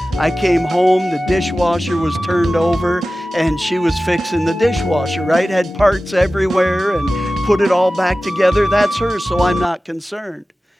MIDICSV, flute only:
0, 0, Header, 1, 2, 480
1, 0, Start_track
1, 0, Tempo, 578592
1, 112, Time_signature, 4, 2, 24, 8
1, 8008, End_track
2, 0, Start_track
2, 0, Title_t, "Flute"
2, 0, Program_c, 0, 73
2, 0, Note_on_c, 0, 83, 85
2, 109, Note_off_c, 0, 83, 0
2, 114, Note_on_c, 0, 78, 80
2, 1309, Note_off_c, 0, 78, 0
2, 1562, Note_on_c, 0, 86, 100
2, 2050, Note_on_c, 0, 85, 89
2, 2063, Note_off_c, 0, 86, 0
2, 2522, Note_off_c, 0, 85, 0
2, 2527, Note_on_c, 0, 83, 82
2, 3002, Note_on_c, 0, 81, 91
2, 3015, Note_off_c, 0, 83, 0
2, 3855, Note_on_c, 0, 78, 77
2, 3868, Note_off_c, 0, 81, 0
2, 4810, Note_off_c, 0, 78, 0
2, 5398, Note_on_c, 0, 86, 97
2, 5884, Note_on_c, 0, 85, 101
2, 5896, Note_off_c, 0, 86, 0
2, 6303, Note_off_c, 0, 85, 0
2, 6308, Note_on_c, 0, 82, 67
2, 6354, Note_on_c, 0, 83, 91
2, 6366, Note_off_c, 0, 82, 0
2, 6828, Note_off_c, 0, 83, 0
2, 6833, Note_on_c, 0, 86, 101
2, 7648, Note_off_c, 0, 86, 0
2, 7673, Note_on_c, 0, 86, 98
2, 8008, Note_off_c, 0, 86, 0
2, 8008, End_track
0, 0, End_of_file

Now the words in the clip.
I came home, the dishwasher was turned over, and she was fixing the dishwasher, right? Had parts everywhere and put it all back together. That's her, so I'm not concerned.